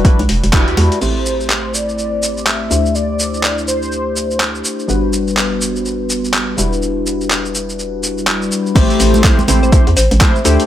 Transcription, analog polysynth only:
0.04 G3 D4 E4 F#4 B4
0.53 G3 D4 E4 F#4 B4
0.67 G3 D4 E4 F#4 B4
1.00 A3 C4 E4 G4 C5
2.70 A3 D4 E4 G4 C5
4.87 G3 B3 D4 F#4 B4
6.57 G3 D4 E4 F#4 B4
8.75 A3 C4 E4 G4 C5
9.23 A3 C4 E4 G4 C5
9.48 A3 C4 E4 G4 C5
9.72 A3 C4 E4 G4 C5
10.20 A3 C4 E4 G4 C5
10.44 A3 D4 E4 G4 C5

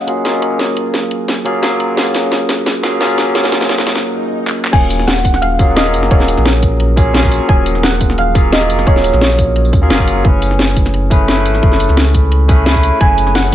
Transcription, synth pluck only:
Already playing: D#5
0.42 C#5
4.73 G#5
5.07 F#5
5.36 F#5
5.42 F5
5.77 D#5
6.11 C#5
6.46 A#4
7.49 G#5
7.84 F#5
8.19 F5
8.53 D#5
8.87 C#5
9.22 C#5
13.01 G#5
13.35 F#5

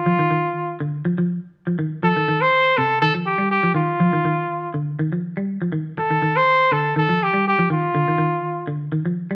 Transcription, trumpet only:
Already playing: F4
2.04 A4
2.41 C5
2.77 A4
3.02 A4
3.26 G4
3.51 G4
3.75 F4
5.98 A4
6.36 C5
6.72 A4
6.97 A4
7.23 G4
7.48 G4
7.72 F4

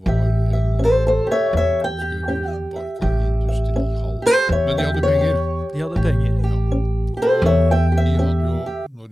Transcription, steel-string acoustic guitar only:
0.07 A2 G4 E5
0.53 E5
0.79 C#4
0.84 A4 C5
1.07 A4 C5
1.27 G4
1.31 C#5 E5
1.52 A2
1.57 C#5 E5
1.84 G5
2.01 G4
2.28 C#4 G4
2.76 E5
3.01 A2 G4 E5
3.48 E5
3.76 C#4
4.22 G4 A4
4.26 C5
4.48 A2
4.52 C#5 E5
4.78 E5 G5
4.94 G4
5.03 C#5
5.19 C#4 G4
5.96 A2 G4
6.44 G4
6.71 C#4
7.17 G4
7.22 A4 C5
7.45 A2 C#5 E5
7.71 E5 G5
7.92 G4
7.97 E5
8.19 C#4 G4
8.66 G4

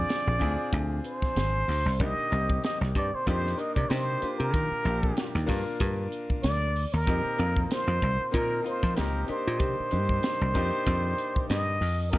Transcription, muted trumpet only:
Already playing: D5
1.05 C5
2.01 D#5
2.65 D#5
2.98 D5
3.15 C5
3.29 C5
3.59 D#5
3.75 D5
3.89 C5
4.38 A#4
6.43 D5
6.93 A#4
7.72 C5
8.35 A#4
8.67 C5
8.99 A#4
9.30 C5
11.49 D#5
12.10 A#4

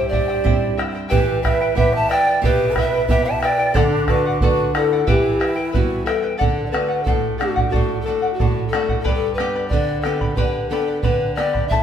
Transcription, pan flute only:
Already playing: C5
0.09 D5
1.09 B4
1.44 E5
1.77 E5
1.95 A5
2.10 G5
2.44 B4
2.79 E5
3.10 E5
3.24 A5
3.42 G5
3.75 A4
4.09 B4
4.41 B4
4.75 A4
5.09 G4
5.76 F#4
6.06 A4
6.37 A4
6.66 D5
6.71 B4
7.03 A4
7.37 F#4
7.69 F#4
8.01 A4
8.34 F#4
8.68 A4
9.00 A4
9.10 A4 B4
9.34 B4
9.68 D5
10.02 A4
10.35 B4
10.69 A4
11.02 B4
11.35 D5
11.68 E5

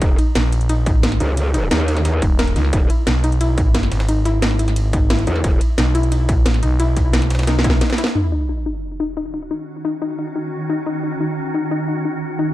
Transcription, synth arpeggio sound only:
0.02 D#4
0.19 D#4
0.36 D#4
0.70 D#4
0.86 D#4
1.03 D#4
1.20 D#4
1.54 D#4
1.71 D#4
1.88 D#4
2.05 D#4
2.22 D#4
2.39 A#4
2.56 D#4
2.73 D#4
2.90 E4
3.24 D#4
3.41 E4
3.58 D#4
3.75 E4
4.09 D#4
4.25 E4
4.42 D#4
4.59 E4
4.93 D#4
5.10 E4
5.27 D#4
5.44 E4
5.78 D#4
5.95 E4
6.12 D#4
6.29 E4
6.63 D#4
6.80 E4
6.97 D#4
7.13 E4
7.47 D#4
7.64 E4
7.81 D#4
7.98 E4
8.15 D#4
8.32 D#4
8.49 D#4
8.66 D#4
9.00 D#4
9.17 D#4
9.34 D#4
9.51 D#4
9.85 D#4
10.02 D#4
10.19 D#4
10.36 D#4
10.70 D#4
10.86 D#4
11.03 D#4
11.20 D#4
11.54 D#4
11.71 D#4
11.88 D#4
12.05 D#4
12.39 D#4

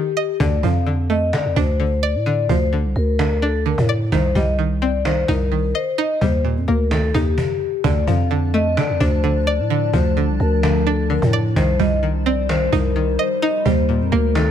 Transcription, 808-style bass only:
0.40 D2
0.63 F2
1.33 D3
1.45 F2
1.56 D2
2.15 A2
2.49 D2
2.85 C2
2.96 D2
3.78 A2
4.12 C2
4.35 C2
5.28 C2
6.21 D#2
6.57 F2
6.68 D2
7.14 D#2
7.84 D2
8.07 F2
8.77 D3
8.90 F2
9.00 D2
9.59 A2
9.93 D2
10.29 C2
10.40 D2
11.22 A2
11.56 C2
11.80 C2
12.73 C2
13.66 D#2
14.01 F2
14.12 D2

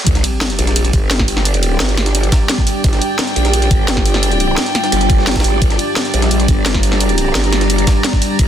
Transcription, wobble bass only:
0.07 G1
0.59 A#1
0.93 G1
1.80 G1
2.84 G1
3.36 A#1
3.71 G1
4.92 G1
5.44 G#1
5.62 G1
6.14 A#1
6.48 G1
7.35 G1
8.39 G1

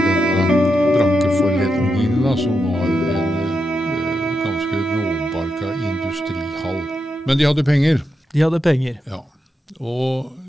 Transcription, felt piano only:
Already playing: B1 F#2 F#4 D5
0.00 D4
0.15 F#4 D5
0.33 F#2
0.48 B1
0.66 D4
0.85 F#4 D5
1.03 F#2
1.39 D4
1.59 F#4 D5
1.77 F#2
2.16 D4
2.37 F#4 D5
2.59 F#2
2.80 E2
2.87 E3
2.93 B3
3.01 G4
3.08 D5
3.15 G5

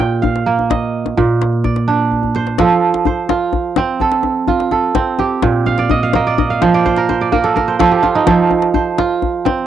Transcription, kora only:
Already playing: A#2 G4
0.00 G5
0.22 F5
0.46 A#3
0.70 D#5
1.17 A#2
1.64 D5
1.88 D4
2.36 C5
2.60 F3 A4
3.06 C5
3.29 F4
3.78 C4
4.01 A4
4.48 F4
4.72 A4
4.95 C4
5.19 G4
5.43 A#2
5.66 F5
5.79 D5
5.91 D#5
6.03 F5
6.15 A#3 D#5
6.27 D5
6.38 D#5
6.50 F5
6.62 F3 C5
6.74 D5
6.86 C5
6.97 A#4
7.09 C5
7.21 D5
7.32 A#3 A#4
7.44 A4
7.56 A#4
7.68 C5
7.79 F3 A4
7.91 G4
8.03 F4
8.15 D#4
8.27 F3 A4
8.74 C5
8.98 F4
9.45 C4

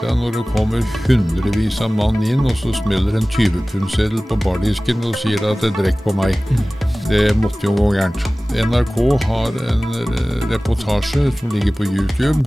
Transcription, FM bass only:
0.09 A1
0.47 A1
0.71 A1
1.05 A2
1.29 A1
1.67 A1
2.01 A1
2.39 A1
2.63 A1
2.97 A2
3.21 A1
3.59 A1
3.93 A1
4.31 A1
4.55 A1
5.85 A1
6.23 A1
6.46 A1
6.81 A2
7.05 A1
7.43 A1
7.77 A1
8.15 A1
8.39 A1
8.73 A2
8.97 A1
9.35 A1
9.69 A1
10.07 A1
10.31 A1
10.65 A2
10.89 A1
11.27 A1
11.61 A1
11.99 A1
12.23 A1

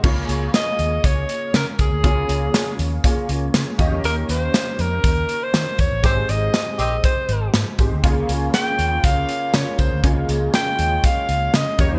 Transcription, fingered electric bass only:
0.04 C#2
0.29 C#2
0.79 D#2
1.04 C#2
1.54 C#3
1.79 C#2
1.91 D2
2.04 C#2
2.29 C#2
2.79 D#2
3.29 C#2
3.54 C#3
3.79 D#2
3.91 E2
4.04 D#2
4.29 D#2
4.79 F2
5.04 D#2
5.54 D#3
5.79 D#2
5.91 A1
6.04 G#1
6.29 G#1
6.79 A#1
7.29 G#1
7.54 G#2
7.79 G#1
7.91 D2
8.04 C#2
8.29 C#2
8.79 D#2
9.04 C#2
9.54 C#3
9.79 C#2
9.91 D2
10.04 C#2
10.29 C#2
10.79 D#2
11.29 C#2
11.54 C#3
11.79 D#2
11.91 E2

